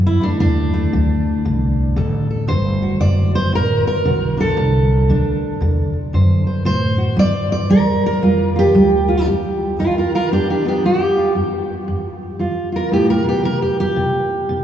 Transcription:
Already playing: F#2 D3
0.06 E4
0.21 A3 D4
0.40 D#2 D3 D4
0.74 A3
0.93 D2 D3
1.45 C2 D3
1.96 A1 D3 A4
2.30 A4
2.48 G1 D3 C5
2.82 F#4
3.00 F#1 D3 D5
3.35 C5
3.53 A1 D3 A#4
3.84 A#4, muted upright bass stroke
4.05 B1 D3 F#4
4.37 D4 A4
4.57 C2 D3
5.08 D2 D3 D4
5.61 E2 D3
5.93 muted upright bass stroke
6.13 F#2 D3 C5
6.47 C5
6.65 A2 D3 C5
6.98 F#4
7.17 G2 G3 D5
7.52 D5
7.70 E2 G3 A#4
8.02 muted upright bass stroke
8.06 A#4
8.22 F2 G3 F4
8.56 F4 G4
8.75 D2 G3
9.08 F4
9.27 G2 G4
9.79 G2 F4 A#4
9.98 F4 A#4
10.15 F4 A#4
10.32 G2 D4 G4
10.50 D4 G4
10.65 B3 D4 G4
10.84 G2 G4
11.17 F4
11.35 G2 G4
11.88 G2
12.39 G2 F4
12.72 F4 A#4
12.92 A2 G4
13.10 A#4
13.24 B2
13.29 G4
13.43 C3 A#4
13.62 G4
13.80 G4
13.96 C3
14.49 C3

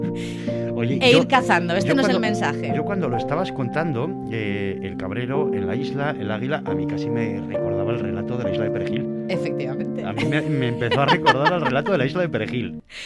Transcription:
Already playing: A#2 D4 A#4
0.03 F3
0.47 A#2 F4 D5
0.91 F3
1.34 A#2 F4 C5
1.79 F3 D5
1.84 F4
2.24 A#2 F5
2.28 A4
2.69 F3 A4 F5
3.13 C3 C5 G5
3.59 G3
4.03 C3
4.47 G3
4.91 C3
5.34 G3 A#3 G4
5.77 C3
6.22 G3
6.67 D3 A#4
6.71 D4
7.11 A#3
7.54 D3 F4 D5
8.00 A3
8.44 D3 D5
8.49 F4
8.89 A3
9.33 D3 F4 C5
9.78 A3
10.21 D#3 A#4
10.26 D#4
10.67 A#3
11.11 D#3
11.54 A#3
11.99 D#3
12.44 A#3

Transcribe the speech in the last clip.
e ir cazando. Este no es el mensaje. Yo cuando lo estabas contando, eh, el cabrero en la isla, el águila, a mí casi me recordaba el relato de la isla de Perejil. Efectivamente. A mí me, me empezó a recordar el relato de la isla de Perejil.